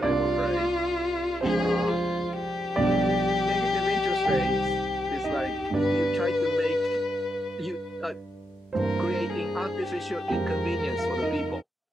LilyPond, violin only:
\new Staff \with { instrumentName = "Violin" } { \time 6/8 \key c \minor \tempo 4. = 41 f'4. aes'8 f'8 g'8~ | g'2. | b'2~ b'16 r8. | bes'8 aes'8 g'8 bes'4. | }